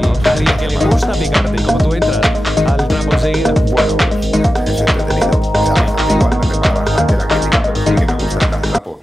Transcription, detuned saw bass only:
0.25 0.33 G#1 medium
0.36 0.44 G#1 medium
0.69 0.77 G#1 medium
0.81 0.88 G#1 medium
1.14 1.21 G#1 loud
1.25 1.32 G#1 medium
1.58 1.65 G#1 medium
1.69 1.76 F#1 medium
2.02 2.09 G#1 medium
2.13 2.20 G#1 medium
2.46 2.53 G#1 medium
2.57 2.64 G#1 medium
2.90 2.97 G#1 loud
3.01 3.08 G#1 medium
3.34 3.41 G#1 medium
3.45 3.52 F#1 medium
3.78 3.86 G#1 medium
3.89 3.97 G#1 medium
4.22 4.30 G#1 medium
4.33 4.41 G#1 medium
4.66 4.74 G#1 loud
4.77 4.85 G#1 medium
5.11 5.18 G#1 medium
5.22 5.29 F#1 medium
5.55 5.62 G#1 medium
5.66 5.73 G#1 medium
5.99 6.06 G#1 medium
6.10 6.17 G#1 medium
6.43 6.50 G#1 medium
6.54 6.61 G#1 medium
6.87 6.94 G#1 medium
6.98 7.05 D#2 medium
7.31 7.38 G#1 loud
7.42 7.49 G#1 medium
7.75 7.83 G#1 medium
7.86 7.94 G#1 medium
8.19 8.27 G#1 medium
8.30 8.38 G#1 medium
8.63 8.71 G#1 medium
8.75 8.79 F#1 medium

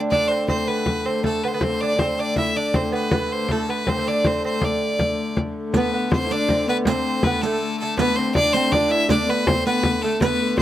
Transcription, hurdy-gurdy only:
0.00 1.23 D3 medium
0.00 1.24 A3 medium
1.23 5.75 D3 medium
1.23 5.74 A3 medium
5.74 10.21 D3 medium
5.74 10.21 A3 medium
10.21 10.61 D3 medium
10.21 10.61 A3 medium

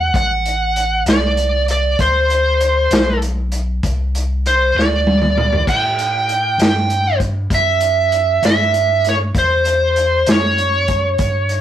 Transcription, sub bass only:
0.00 0.11 E2 medium
0.14 1.03 A1 medium
1.06 1.96 C2 medium
1.99 2.88 D2 medium
2.91 3.80 B1 medium
3.83 4.72 C2 medium
4.75 5.64 D2 medium
5.67 6.56 A2 medium
6.58 7.48 G2 medium
7.50 8.40 F#2 medium
8.42 9.32 G2 medium
9.35 10.24 E2 medium
10.27 11.17 F#2 medium
11.19 11.61 G2 medium

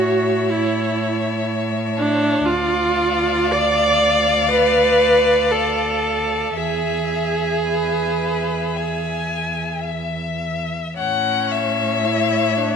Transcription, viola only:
0.00 0.51 F#4 medium
0.49 1.47 E4 medium
1.97 2.47 D4 medium
2.45 3.53 F4 medium
3.51 4.50 D5 medium
4.51 5.52 B4 medium
5.51 6.58 A4 medium
6.56 9.86 G#4 medium
10.99 12.07 C#4 medium
12.06 12.59 E4 medium
12.57 12.76 D4 medium

